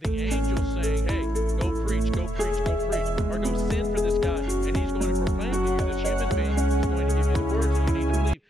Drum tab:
SH |xxxxxxxxxxxxxxxx|xxxxxxxxxxxxxxxx|xxxxxxxxxxxxxxxx|xxxxxxxxxxxxxxxx|
BD |o---o---o---o---|o---o---o---o---|o---o---o---o---|o---o---o---o---|